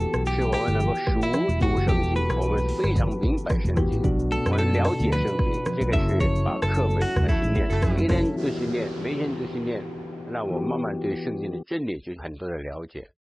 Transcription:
Already playing: E3 B3 F#4 G4 A4
0.00 shaker
0.14 B1, cross-stick, shaker
0.26 G4, shaker
0.40 high conga, shaker
0.52 G4, cross-stick, open hi-hat
0.68 G1, shaker
0.80 low conga, shaker
0.95 shaker
1.07 kick, cross-stick, high conga
1.21 E4, shaker
1.33 cross-stick, low conga, shaker
1.49 E1, high conga, shaker
1.60 E3 B3 F#4 G4, kick, high conga, shaker
1.76 F#1, shaker
1.87 E1 E3 B3 F#4 G4 A4, kick, low conga, shaker
2.03 shaker
2.15 B4, high conga, shaker
2.30 B1, cross-stick, shaker
2.42 shaker
2.56 high conga, shaker
2.69 open hi-hat
2.83 G1, cross-stick, shaker
2.96 kick, low conga, shaker
3.11 shaker
3.23 kick, high conga
3.38 shaker
3.50 kick, cross-stick, low conga, shaker
3.65 E1, high conga, shaker
3.76 E3 B3 F#4 G4, kick, cross-stick, high conga, shaker
3.92 A1, shaker
4.03 B1 B2 B3 D4 F#4, kick, low conga, shaker
4.20 shaker
4.31 A4, high conga, shaker
4.46 F#2, cross-stick, shaker
4.53 B4
4.58 A4, shaker
4.73 high conga, shaker
4.85 cross-stick, open hi-hat
5.00 D2, shaker
5.12 B4, low conga, shaker
5.27 shaker
5.39 kick, cross-stick, high conga
5.54 shaker
5.66 cross-stick, low conga, shaker
5.81 B1, high conga, shaker
5.92 F#1 F#3 C#4 E4 A4 E5, kick, high conga, shaker
6.09 shaker
6.20 C#5, kick, low conga, shaker
6.36 shaker
6.47 high conga
6.62 F#1 A4, cross-stick, shaker
6.74 shaker
6.89 high conga, shaker
7.01 F#4, open hi-hat
7.16 C#2, cross-stick, mid tom, shaker
7.28 A3 E4 F#4 A4, kick, low conga, shaker
7.43 A1, shaker
7.55 kick, high conga, shaker
7.70 F#1 A3 E4 F#4 A4, shaker
7.82 F#2, kick, cross-stick, low conga, shaker
7.98 high conga, shaker
8.08 F#1 F#3 C#4 E4 A4, kick, cross-stick, open hi-hat, high conga, shaker
8.25 shaker
8.34 E3 B3 F#4, downlifter
8.39 G4
10.50 E3 B3 F#4
10.55 G4

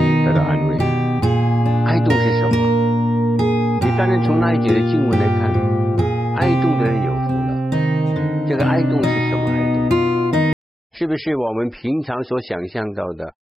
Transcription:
Already playing: B2 D#3 B3 D#4
0.35 D3
0.79 B2 G4
1.22 A#2 G#4
1.66 D4
2.10 A#4
2.51 A#3 A#4
3.39 G#4
3.81 A#2 G4
4.25 D4
4.68 F4
5.11 G2 G4
5.54 G#2
5.98 A#2 G#4
6.41 C3 G4
6.85 C4
7.29 C4
7.72 D#3 D#4
8.16 D3
8.59 C3 D4
9.03 B2 D#4
9.47 B3
9.91 F4
10.33 D#3 D#4

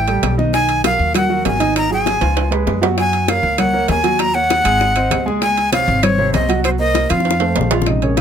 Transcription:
Already playing: A1 G5
0.08 G3 G4 A4, high bongo, high conga, high timbale
0.23 B1, high bongo, low bongo, high conga, high timbale, low timbale
0.38 D#3 D#4 D#5, high conga
0.53 D#3 D#4 D#5 G#5, high bongo, high conga, high timbale
0.69 high bongo, high conga, high timbale
0.84 F#3 F#4 A#4 F5, high bongo, high conga, high timbale, low timbale
0.99 D#2, high bongo, high conga
1.14 F#3 F#4 A#4 F#5, high bongo, high conga, low conga, high timbale
1.29 F#3 F#4 A#4, high bongo, high conga
1.45 G#1 G#5, high bongo, low bongo, high conga, high timbale, low timbale
1.60 D#3 D#4 D#5, high conga, high timbale
1.76 A#5, high bongo, high conga, high timbale
1.90 F#3 F#4 G#4 G#5, high bongo, high conga
2.06 high bongo, high conga, high timbale, low timbale
2.21 C#2 F3 F4 F5, high bongo, high conga, high timbale
2.37 high bongo, high conga, high timbale
2.51 G#3 G#4 B4, high bongo, high conga, low timbale
2.67 F#2, high bongo, low bongo, high conga, low timbale
2.81 F#3 F#4 F#5, high conga, low timbale
2.97 F#3 F#4 F#5 G#5, high bongo, high conga, high timbale
3.13 high bongo, high conga, high timbale
3.28 A#3 A#4 C#5 F5, high bongo, high conga, high timbale, low timbale
3.43 C#2, high bongo, high conga
3.58 A#3 A#4 C#5 F#5, high bongo, high conga, low conga, high timbale
3.73 A#3 A#4 C#5, high bongo, high conga
3.88 D#2 G#5, high bongo, low bongo, high conga, high timbale, low timbale
4.03 F#3 F#4 F#5, high conga, high timbale
4.19 A#5, high bongo, high conga, high timbale
4.34 A#3 A#4 C#5 F#5, high bongo, high conga
4.50 high bongo, high conga, high timbale, low timbale
4.64 G#1 G#3 G#4 G#5, high bongo, high conga, high timbale
4.81 high bongo, high conga
4.96 C4 C5 D#5, high bongo, high conga, high timbale
5.11 C#2, high bongo, low bongo, high conga, high timbale, low timbale
5.26 G#3 G#4 G#5, high conga
5.41 G#3 G#4 G#5, high bongo, high conga, high timbale
5.57 high bongo, high conga, high timbale
5.72 C3 C5 C#5 F5, high bongo, high conga, high timbale, low timbale
5.88 G#1, high bongo, high conga
6.03 C4 C5 C#5, high bongo, high conga, low conga, high timbale
6.18 C3 C5 C#5, high bongo, high conga
6.34 C2 D#5, high bongo, low bongo, high conga, high timbale, low timbale
6.49 F#3 F#4 F#5, high conga, high timbale
6.64 C5, high bongo, high conga, high timbale
6.79 A#3 A#4 C5 D#5, high bongo, high conga
6.95 high bongo, high conga, high timbale, low timbale
7.09 F2 F3 F4 F5, high bongo, high conga, high timbale
7.20 high bongo
7.25 high conga, high timbale
7.31 high bongo
7.40 A3 A4 C5, high timbale
7.56 A#1, high conga, low timbale
7.61 low bongo
7.71 F3 F4 F5, low bongo, high conga, low timbale
7.82 low bongo
7.86 C3 C#3 G#3 D#4 D#5, high bongo, high conga, high timbale
8.02 C#4 G#4 A#4 C#5, high bongo, high conga, high timbale
8.17 high bongo, high conga, high timbale, low timbale

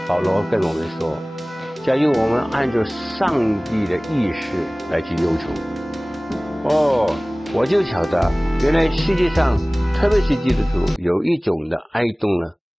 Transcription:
Already playing: E3 G3 B3 D4 E4 G4 B4 E5 G5 E6
0.07 ride
0.23 E3 G3 B3 E4, ride
0.62 open hi-hat
0.83 snare
1.00 B4, ride
1.20 B4
1.38 B4, ride
1.59 snare
1.76 G4 A4, ride
2.13 D2 F3 A3 C4 D4 E4 E5, ride
2.34 D4
2.52 G4 B4, ride
2.90 F4, ride
3.10 ride
3.27 D2 F3 A3 C4 E4 F4 E5, ride
3.66 ride
3.86 ride
4.04 B4, ride
4.24 B4
4.42 ride
4.80 G4, ride
5.17 D2 F3 A3 C4 E4 E5, ride
5.38 D4, snare
5.56 B4, ride
5.76 ride
5.94 ride
6.14 ride
6.30 D2 F3 A3 C4 E4 E5, ride
6.70 open hi-hat
6.90 snare
7.08 E4, snare, ride
7.28 E4
7.46 E4 G4, snare, ride
7.66 ride
7.84 F4
8.04 ride
8.21 E1 E3 G3 B3 E4 A4 B4 G5 E6, kick, ride, tambourine
8.42 D4
8.60 B4, ride, tambourine
8.80 tambourine
8.98 B4, snare, ride, tambourine
9.18 ride
9.35 B1 E3 G3 B3 E4, ride, tambourine
9.56 kick, tambourine
9.74 B4, ride, tambourine
9.94 ride
10.11 E1 B4, ride, tambourine
10.32 B4, tambourine
10.49 E1, snare, ride, tambourine
10.87 G4, snare, ride, tambourine

